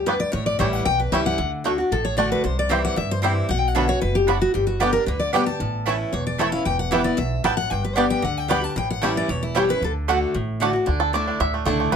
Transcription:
Already playing: D2
0.06 G2 G3 B3 D4 B4
0.20 D5
0.32 A1 A2 C#5
0.46 D5
0.59 A1 E3 G3 C#4 E4 E5
0.73 F#5
0.85 B1 E2 G5
1.00 B4
1.12 C#2 E3 G3 C#4 E4 E5
1.26 F#5
1.38 D2 D3
1.64 D3 A3 D4 F#4
1.78 D4 F#4
1.91 A1 A2 A4
2.05 C#5
2.17 D3 A3 D4 F#4 D5
2.32 B4
2.44 C2 C3 C5
2.59 D5
2.69 E3 G3 C4 E4 C5 E5 G5
2.85 F#5
2.96 G2 E5
3.11 C5
3.22 E3 G3 C4 E4 C5 G5
3.49 B1 B2 F#5
3.59 G5
3.68 F#5
3.75 D3 B3 C#4 D4 F#4 C#5 E5 B5
3.88 C#4 F#4 C#5
4.01 F#1 B2 B4
4.15 G4
4.27 A2 B3 D4 E4 F#4 C#5 B5
4.42 F#4
4.54 G1 G2 G4
4.67 F#4
4.80 G3 B3 D4 G4 A4 D5 G5
4.93 D4 G4 A#4
5.06 D2 D3 B4
5.19 D5
5.33 G3 B3 D4 G4 D5 G5
5.46 D4 G4 A5
5.60 A1 A2
5.86 E3 A3 C#4 E4 C#5 A5
6.13 E1 E2 C#5
6.27 D5
6.38 E3 A3 C#4 E4 C#5 E5 A5
6.52 C#4 E4 F5
6.65 E1 E2 G5
6.79 F#5
6.91 E3 G3 B3 E4 B4 E5 G5
7.04 B3 E4 D5
7.17 B1 E2 E5
7.44 A1 F#2 G3 B3 E4 B4 G5 A5
7.57 F#5
7.70 G1 G2 G5
7.84 B4
7.96 G3 B3 D4 G4 D5 G5
8.10 G5
8.22 D2 D3 F#5
8.37 G5
8.48 G3 B3 D4 G4 D5 G5 B5
8.61 D4 G4 A5
8.76 A1 A2 G5
8.90 F#5
9.01 E3 G3 A3 C#4 E4 C#5 E5 G5
9.17 D5
9.28 E1 E2 C#5
9.43 E4
9.55 E3 G3 A3 C#4 E4 G4 C#5 G5
9.69 C#4 E4 B4
9.81 D2 D3 A4
10.08 D3 A3 D4 F#4 D5 F#5
10.35 A1 A2
10.60 D3 A3 D4 F#4 D5 F#5
10.73 D4 F#4
10.86 D2 D3 D4
11.00 A4
11.13 D3 A3 D4 E4 D5
11.28 D4
11.40 D2 A2 E5
11.54 A3
11.65 C#2 D3 A3 D4 E4 A4
11.80 A3
11.92 B1 B4

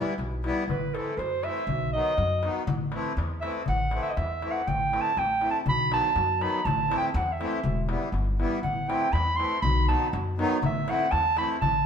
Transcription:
Already playing: E3 G3 B3 E4
0.18 B1, darbuka tek
0.32 darbuka tek
0.44 E3 G3 B3 E4, darbuka tek
0.57 darbuka tek
0.68 A1 B4, darbuka dum
0.94 E3 A3 C4 E4 A4, darbuka tek
1.08 darbuka tek
1.17 F#2 C5, darbuka tek
1.43 E3 A3 C4 E4 E5, darbuka tek
1.57 darbuka tek
1.67 B1, darbuka dum
1.93 D#3 F#3 B3 D#4 D#5
2.07 darbuka tek
2.17 F#2, darbuka tek
2.42 D#3 F#3 B3 D#4, darbuka tek
2.57 darbuka tek
2.67 A1, darbuka dum
2.92 E3 A3 C4 E4, darbuka tek
3.07 darbuka tek
3.17 E2, darbuka tek
3.41 E3 A3 C4 E4 E5, darbuka tek
3.55 darbuka tek
3.66 A1 F#5, darbuka dum
3.80 darbuka tek
3.91 E3 A3 C4 E4, darbuka tek
4.03 E5, darbuka tek
4.10 D#5
4.17 E2 E5, darbuka tek
4.42 E3 A3 C4 E4, darbuka tek
4.52 F#5
4.57 darbuka tek
4.67 A1 G5, darbuka dum
4.91 E3 A3 C4 E4, darbuka tek
5.01 A5
5.07 darbuka tek
5.17 A1 G5, darbuka tek
5.41 E3 A3 C4 E4, darbuka tek
5.51 A5
5.55 darbuka tek
5.66 B1 B5, darbuka dum
5.90 D#3 F#3 B3 D#4, darbuka tek
5.94 A5
6.06 darbuka tek
6.16 F#2, darbuka tek
6.40 D#3 F#3 B3 D#4 B5, darbuka tek
6.56 darbuka tek
6.65 A1 A5, darbuka dum
6.87 E3 A3 C4 E4
6.91 darbuka tek
6.98 G5
7.05 darbuka tek
7.14 E2 F#5, darbuka tek
7.32 E5
7.40 E3 A3 C4 E4, darbuka tek
7.54 darbuka tek
7.63 E1, darbuka dum
7.79 darbuka tek
7.88 E3 G3 B3 E4, darbuka tek
8.03 darbuka tek
8.12 G1, darbuka tek
8.39 E3 G3 B3 E4, darbuka tek
8.52 darbuka tek
8.63 A1 F#5, darbuka dum
8.87 E3 A3 C4 E4 G5, darbuka tek
9.04 darbuka tek
9.13 E2 B5, darbuka tek
9.37 E3 A3 C4 E4 C6, darbuka tek
9.54 darbuka tek
9.62 B1 B5, darbuka dum
9.87 D#3 F#3 B3 D#4 A5, darbuka tek
10.02 darbuka tek
10.13 F#2, darbuka tek
10.38 D#3 F#3 B3 D#4, darbuka tek
10.52 darbuka tek
10.62 A1 E5, darbuka dum
10.87 E3 A3 C4 E4 F#5, darbuka tek
11.01 darbuka tek
11.11 E2 A5, darbuka tek
11.37 E3 A3 C4 E4 B5, darbuka tek
11.50 darbuka tek
11.61 A1 A5, darbuka dum
11.75 darbuka tek

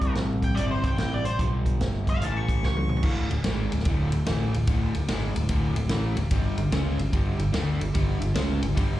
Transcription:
Already playing: C2 C3 G3 C4 D5
0.01 kick, closed hi-hat
0.15 A1, snare, closed hi-hat
0.42 G5, kick, closed hi-hat
0.55 G1 C3 G3 C4 D5, closed hi-hat
0.71 C5
0.83 C3 G3 C4 G5, kick, closed hi-hat
0.97 A1 G5, snare, closed hi-hat
1.14 D5
1.25 C5, closed hi-hat
1.37 B1 G2 D3 G3, kick, closed hi-hat
1.66 kick, closed hi-hat
1.80 G1, snare, closed hi-hat
2.07 F5, kick, closed hi-hat
2.21 A1 A2 E3 A3 A5, closed hi-hat
2.37 C#6
2.48 kick, closed hi-hat
2.63 C#2 C#6, snare
2.77 high tom
2.89 mid tom
2.97 floor tom
3.02 D1 D2 A2 D3, kick, crash
3.30 D1 D2 A2, ride
3.44 G#1 G#2 D#3 G#3, snare, ride
3.72 D1 D2 A2, ride
3.79 snare
3.85 D1 D2 A2 D3, kick, ride
4.12 D1 D2 A2, ride
4.26 A1 A2 E3 A3, snare, ride
4.53 D1 D2 A2, ride
4.67 D1 D2 A2 D3, kick, ride
4.95 D1 D2 A2, ride
5.08 G#1 G#2 D#3 G#3, snare, ride
5.36 D1 D2 A2, ride
5.49 D1 D2 A2 D3, kick, ride
5.75 D1 D2 A2, ride
5.89 A1 A2 E3 A3, snare, ride
6.16 D1 D2 A2, ride
6.31 G1 G2 D3 G3, kick, ride
6.56 G1 G2 D3, ride
6.71 C#2 C#3 G#3 C#4, snare, ride
6.98 G1 G2 D3, ride
7.12 G1 G2 D3 G3, kick, ride
7.38 G1 G2 D3, ride
7.52 D2 D3 A3 D4, snare, ride
7.79 G1 G2 D3, ride
7.94 G1 G2 D3 G3, kick, ride
8.20 G1 G2 D3, ride
8.34 C#2 C#3 G#3 C#4, snare, ride
8.62 G1 G2 D3, ride
8.75 G1 G2 D3 G3, kick, ride

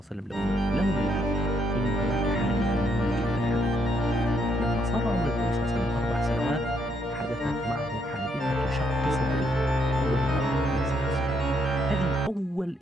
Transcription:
0.32 G1 G2 A#5
0.45 A#4
0.57 G5
0.69 D5
0.82 A#5
0.95 D4 A#4
1.08 D#4 G5
1.21 D4 D5
1.34 D3 A#5
1.46 A#4
1.59 G5
1.71 D5
1.85 A#5
1.97 D4 A#4
2.09 D#4 G5
2.23 D4 D5
2.34 A#1 A#2 A#5
2.49 A#4
2.61 G5
2.73 D5
2.85 A#5
2.98 D4 A#4
3.11 D#4 G5
3.23 D4 D5
3.36 A#1 A#2 A#5
3.49 A#4
3.62 G5
3.73 D5
3.86 A#5
3.99 D4 A#4
4.11 D#4 G5
4.24 D4 D5
4.36 A#1 A#2 A#5
4.50 A#4
4.61 F5
4.74 D5
4.88 A#5
4.99 A#4
5.13 F5
5.25 D5
5.37 F3 A#5
5.51 A#4
5.64 F5
5.76 D5
5.89 A#5
6.01 A#4
6.14 F5
6.25 D5
6.38 D2 D3 A#5
6.52 A#4
6.65 F5
6.77 D5
6.90 A#5
7.01 A#4
7.14 F5
7.27 D5
7.39 D2 D3 A#5
7.51 A#4
7.63 F5
7.76 D5
7.89 A#5
8.02 A#4
8.15 F5
8.27 D5
8.40 C2 C3 A5
8.53 A4
8.66 A5
8.78 D#5
8.90 A5
9.03 D#4 A4
9.15 A5
9.28 D#4 D#5
9.41 C2 C3 A5
9.54 A4
9.66 A5
9.79 D#5
9.92 A5
10.03 D#4 A4
10.15 A5
10.28 D#4 D#5
10.40 C#2 C#3 A#5
10.52 A#4
10.65 G5
10.77 E5
10.90 A#5
11.03 A#4
11.14 G5
11.28 E5
11.39 C#4 A#5
11.52 A#4
11.64 G5
11.77 E5
11.89 A#5
12.02 A#4
12.13 G5

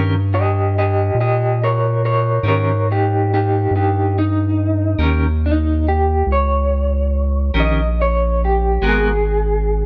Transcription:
Already playing: G2 D#3 C#4 G4 A#4
0.34 G4 D#5
0.78 G4 D#5
1.15 A#2
1.20 G4 D#5
1.64 A#4 C#5
2.05 A#4 C#5
2.43 G#2 D#3 C#4 G4 A#4
2.48 A#4 C#5
2.92 D#4 G4
3.34 D#4 G4
3.71 G2
3.76 D#4 G4
4.18 D#4
4.98 D#2 D#3 C#4 G4 A#4
5.46 D#4
5.88 G4
6.27 C#2
6.32 C#5
7.54 A#1 D#3 C#4 G4 A#4
7.60 D#5
8.02 C#5
8.45 G4
8.82 G#1 G#3 B3 F#4 A#4
8.89 G#4

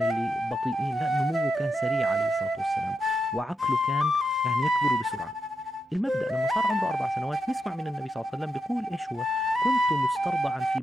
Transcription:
Already playing: E5
0.11 G5
0.52 A5
0.73 G5
0.93 F#5
1.33 E5
1.55 D5
1.74 E5
2.58 G5
3.00 A5
3.60 C6
4.01 D6
4.21 C6
4.63 B5
5.04 A5
5.11 A5
5.18 A5
5.26 A5
5.34 A5
5.42 A5
5.50 A5
5.57 A5
5.65 A5
5.73 A5
6.07 C5
6.30 E5
6.50 B5
6.70 A5
6.91 G5
7.32 G5
7.41 G5
7.47 G5
7.54 G5
7.63 G5
7.70 G5
7.77 G5
7.85 G5
7.93 G5
8.00 G5
8.08 G5
8.15 G5
8.23 G5
8.32 G5
8.39 G5
8.46 G5
8.52 G5
8.61 G5
8.69 G5
8.74 G5
8.82 G5
8.91 G5
8.99 G5
9.06 G5
9.14 G5 A5
9.56 B5
10.16 G5
10.59 G5

